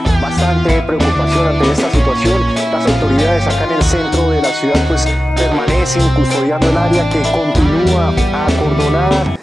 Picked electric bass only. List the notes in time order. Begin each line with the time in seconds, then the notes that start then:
0.06 E2
0.37 E2
1.00 E2
1.15 D2
1.94 A#1
2.24 A#1
2.87 A#1
3.03 G1
3.81 D#2
4.13 D#2
4.74 D#2
4.90 C2
5.68 C2
5.98 C2
6.61 C2
6.77 A1
7.55 E2
7.85 E2
8.47 E2
8.64 D2